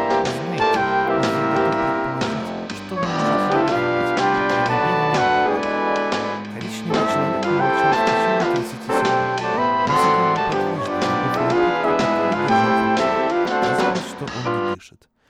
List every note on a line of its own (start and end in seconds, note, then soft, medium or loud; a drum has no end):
0.00 0.23 G2 medium
0.00 0.21 E3 loud
0.00 0.21 G3 loud
0.00 0.21 A#3 loud
0.00 0.22 G4 medium
0.00 0.22 C5 medium
0.00 0.22 E5 medium
0.00 0.22 A#5 loud
0.09 0.71 E3 loud
0.09 0.71 A#3 medium
0.09 0.71 C4 medium
0.09 0.71 G4 loud
0.09 snare medium
0.25 0.56 E2 loud
0.25 kick soft
0.25 snare medium
0.25 hi-hat pedal medium
0.25 ride medium
0.57 0.73 A3 medium
0.57 0.74 F4 medium
0.57 0.74 A#4 medium
0.57 0.75 D5 medium
0.57 0.74 A5 loud
0.57 muted upright bass stroke soft
0.57 ride medium
0.74 1.22 C2 medium
0.74 1.07 A#3 medium
0.74 1.06 E4 medium
0.74 1.08 E4 medium
0.74 1.07 G4 medium
0.74 1.08 A#4 medium
0.74 1.08 C5 medium
0.74 1.08 G5 loud
0.74 kick soft
0.74 ride medium
1.07 1.18 E3 loud
1.07 2.54 G3 medium
1.07 1.18 A#3 medium
1.07 2.54 A#3 medium
1.07 1.18 C4 medium
1.07 2.55 C4 medium
1.07 2.54 E4 medium
1.07 1.18 G4 loud
1.07 2.55 G4 medium
1.07 2.55 A#4 medium
1.07 2.55 E5 loud
1.23 1.71 A1 loud
1.23 kick soft
1.23 snare medium
1.23 hi-hat pedal medium
1.23 ride medium
1.55 1.66 E3 loud
1.55 1.67 A#3 loud
1.55 1.67 C4 medium
1.55 1.67 G4 loud
1.55 ride medium
1.72 2.19 G1 medium
1.72 kick soft
1.72 ride medium
2.21 2.68 F1 loud
2.21 kick soft
2.21 snare medium
2.21 hi-hat pedal medium
2.21 ride medium
2.70 3.17 G1 loud
2.70 kick soft
2.70 ride medium
2.95 3.04 C#5 medium
3.03 3.52 F3 medium
3.03 3.52 B3 medium
3.03 3.53 B3 medium
3.03 3.52 D4 medium
3.03 3.53 F4 medium
3.03 3.53 G4 medium
3.03 3.53 D5 medium
3.03 kick loud
3.03 crash medium
3.19 3.34 A1 loud
3.19 hi-hat pedal medium
3.34 3.50 G1 medium
3.49 3.66 F1 medium
3.49 3.61 F3 loud
3.49 3.61 B3 loud
3.49 3.61 D4 loud
3.49 3.67 E4 medium
3.49 3.62 G4 loud
3.49 ride medium
3.54 3.69 C4 medium
3.54 3.69 F4 medium
3.54 3.69 A4 medium
3.54 3.69 E5 medium
3.67 4.15 B1 medium
3.67 4.17 B3 medium
3.67 4.16 D4 medium
3.67 4.18 D4 medium
3.67 4.17 F4 medium
3.67 4.18 G4 medium
3.67 4.18 B4 medium
3.67 4.18 F5 loud
3.67 kick soft
3.67 snare soft
3.67 ride medium
4.01 kick medium
4.17 4.64 C2 loud
4.17 4.63 B3 medium
4.17 4.63 D4 medium
4.17 4.64 F4 loud
4.17 4.63 G4 medium
4.17 4.64 B4 medium
4.17 4.64 D5 medium
4.17 4.64 G5 loud
4.17 kick soft
4.17 snare medium
4.17 hi-hat pedal medium
4.17 ride medium
4.33 snare soft
4.49 snare medium
4.49 ride medium
4.65 5.13 B1 loud
4.65 5.14 D3 loud
4.65 5.14 F#3 loud
4.65 5.13 A3 medium
4.65 5.16 F#4 loud
4.65 5.16 B4 loud
4.65 5.16 D5 loud
4.65 5.16 A5 loud
4.65 kick soft
4.65 ride medium
5.14 5.62 D2 loud
5.14 5.47 A3 medium
5.14 5.47 D4 medium
5.14 5.49 D4 medium
5.14 5.47 F#4 medium
5.14 5.49 A4 medium
5.14 5.49 F#5 loud
5.14 kick soft
5.14 snare medium
5.14 hi-hat pedal medium
5.14 ride medium
5.18 5.48 B4 medium
5.45 6.41 B2 medium
5.45 6.42 D3 medium
5.45 5.57 E3 loud
5.45 6.41 G#3 medium
5.45 5.57 B3 medium
5.45 5.57 D4 medium
5.45 5.57 G#4 loud
5.45 6.42 B4 medium
5.45 6.42 G#5 medium
5.49 6.42 E4 medium
5.49 6.42 D5 medium
5.63 5.94 E2 medium
5.63 kick soft
5.63 ride medium
5.96 muted upright bass stroke soft
5.96 ride medium
6.12 6.59 G#2 loud
6.12 kick soft
6.12 snare medium
6.12 hi-hat pedal medium
6.12 ride medium
6.44 ride medium
6.61 7.08 A2 medium
6.61 kick soft
6.61 ride medium
6.90 7.03 G3 loud
6.90 7.03 C4 medium
6.90 7.03 E4 medium
6.90 7.39 E4 medium
6.90 7.02 A4 loud
6.90 snare loud
6.90 ride medium
6.94 7.40 G3 medium
6.94 7.40 C4 medium
6.94 7.40 G4 medium
6.94 7.40 A4 medium
6.94 7.40 E5 medium
7.09 7.57 G2 loud
7.09 hi-hat pedal medium
7.43 7.59 D4 medium
7.43 7.59 F4 medium
7.43 7.59 G4 medium
7.43 7.59 B4 medium
7.43 7.59 F5 medium
7.43 ride medium
7.58 7.89 F2 medium
7.58 7.91 C4 medium
7.58 7.91 E4 medium
7.58 7.92 E4 medium
7.58 7.91 G4 medium
7.58 7.92 A4 medium
7.58 7.92 C5 medium
7.58 7.92 G5 loud
7.58 kick soft
7.92 8.41 C3 loud
7.92 8.41 E3 loud
7.92 8.41 A3 loud
7.92 8.41 G4 loud
7.92 8.41 C5 loud
7.92 8.41 E5 loud
7.92 8.41 A5 loud
7.92 muted upright bass stroke soft
7.92 snare medium
8.07 8.55 E2 loud
8.07 kick soft
8.07 snare medium
8.07 hi-hat pedal medium
8.07 ride medium
8.40 8.57 D4 medium
8.40 8.58 F4 medium
8.40 8.57 G4 medium
8.40 8.57 B4 medium
8.40 8.57 F5 medium
8.40 snare medium
8.40 ride medium
8.56 9.04 D2 loud
8.56 kick soft
8.56 ride medium
8.89 9.00 F#3 loud
8.89 9.37 A3 medium
8.89 9.00 C4 loud
8.89 9.37 C4 medium
8.89 9.01 D4 loud
8.89 9.37 D4 medium
8.89 9.37 G4 medium
8.89 9.00 A4 loud
8.89 9.37 C5 medium
8.89 9.37 G5 medium
8.94 9.37 A4 medium
9.05 9.53 B1 loud
9.05 kick soft
9.05 snare medium
9.05 hi-hat pedal medium
9.05 ride medium
9.38 9.55 C3 medium
9.38 9.55 F#3 medium
9.38 9.55 A3 medium
9.38 9.56 F#4 medium
9.38 9.55 C5 medium
9.38 9.56 D5 medium
9.38 9.55 A5 medium
9.38 ride medium
9.54 10.01 A1 medium
9.54 9.88 B3 loud
9.54 9.88 G4 medium
9.54 9.88 C5 medium
9.54 9.88 E5 loud
9.54 9.88 B5 loud
9.54 kick soft
9.87 10.33 F#3 loud
9.87 10.33 A3 loud
9.87 10.33 C4 loud
9.87 10.33 A4 loud
9.87 10.33 D5 loud
9.87 10.33 F#5 loud
9.87 10.33 C6 loud
9.87 kick loud
9.87 crash medium
10.03 10.51 G#1 loud
10.03 hi-hat pedal medium
10.36 10.51 C3 medium
10.36 10.51 F#3 medium
10.36 10.51 A3 medium
10.36 10.51 F#4 medium
10.36 10.52 C5 medium
10.36 10.51 D5 medium
10.36 10.51 A5 medium
10.36 ride medium
10.51 10.99 G1 loud
10.51 10.74 F3 medium
10.51 10.74 B3 medium
10.51 10.74 D4 medium
10.51 10.74 G4 loud
10.51 kick soft
10.51 ride medium
10.77 10.86 C#5 medium
10.84 11.34 F3 medium
10.84 11.34 B3 medium
10.84 11.35 B3 medium
10.84 11.33 D4 medium
10.84 11.34 F4 medium
10.84 11.35 G4 medium
10.84 11.35 D5 loud
10.84 ride medium
11.01 11.48 B1 loud
11.01 kick soft
11.01 snare medium
11.01 hi-hat pedal medium
11.01 ride medium
11.34 11.80 E3 loud
11.34 11.80 B3 medium
11.34 11.51 C4 medium
11.34 11.80 D4 loud
11.34 11.50 E4 medium
11.34 11.51 F4 medium
11.34 11.80 G#4 loud
11.34 11.51 A4 medium
11.34 11.51 E5 medium
11.34 ride medium
11.50 11.97 E2 loud
11.50 11.84 D4 loud
11.50 11.83 F4 medium
11.50 11.84 G#4 medium
11.50 11.84 B4 medium
11.50 11.84 F5 loud
11.50 kick soft
11.50 ride medium
11.82 11.94 E3 loud
11.82 12.32 G#3 medium
11.82 12.32 B3 medium
11.82 11.94 B3 loud
11.82 11.94 D4 loud
11.82 12.32 D4 medium
11.82 12.32 E4 medium
11.82 11.94 G#4 loud
11.82 12.32 G#4 medium
11.82 12.32 B4 medium
11.82 12.33 E5 loud
11.99 12.46 G#2 medium
11.99 kick soft
11.99 snare medium
11.99 hi-hat pedal medium
11.99 ride medium
12.31 12.49 D4 medium
12.31 12.48 F4 medium
12.31 12.48 G#4 medium
12.31 12.49 B4 medium
12.31 12.49 F5 loud
12.31 kick medium
12.31 ride medium
12.47 12.95 A2 loud
12.47 12.70 G3 medium
12.47 12.70 C4 medium
12.47 12.93 C4 loud
12.47 12.93 E4 loud
12.47 12.71 E4 medium
12.47 12.95 E4 loud
12.47 12.93 G4 loud
12.47 12.70 A4 medium
12.47 12.94 A4 loud
12.47 12.94 C5 loud
12.47 12.94 G5 loud
12.47 kick soft
12.47 ride medium
12.96 13.44 E2 loud
12.96 13.30 G3 medium
12.96 13.19 G3 medium
12.96 13.29 C4 medium
12.96 13.20 C4 medium
12.96 13.31 C4 medium
12.96 13.29 E4 medium
12.96 13.20 E4 medium
12.96 13.31 G4 medium
12.96 13.20 A4 medium
12.96 13.31 A4 medium
12.96 13.31 E5 loud
12.96 kick soft
12.96 snare medium
12.96 hi-hat pedal medium
12.96 ride medium
13.30 13.47 D4 medium
13.30 13.46 F4 medium
13.30 13.47 G4 medium
13.30 13.47 B4 medium
13.30 13.47 F5 medium
13.30 ride medium
13.45 13.61 D2 medium
13.45 13.91 A3 medium
13.45 13.91 C4 medium
13.45 13.93 D4 medium
13.45 13.91 F#4 medium
13.45 13.93 F#5 loud
13.45 snare medium
13.49 13.93 A4 medium
13.49 13.93 C5 medium
13.61 13.77 C2 medium
13.61 snare medium
13.78 13.93 A1 medium
13.78 13.90 F#3 loud
13.78 13.89 C4 loud
13.78 13.89 D4 medium
13.78 13.89 B4 loud
13.78 snare loud
13.94 14.42 F#2 loud
13.94 snare medium
13.94 hi-hat pedal medium
14.27 kick medium
14.27 crash medium
14.43 14.74 G2 medium
14.43 14.75 G3 medium
14.43 14.75 B3 medium
14.43 14.75 D4 medium
14.43 14.75 F4 loud
14.43 kick soft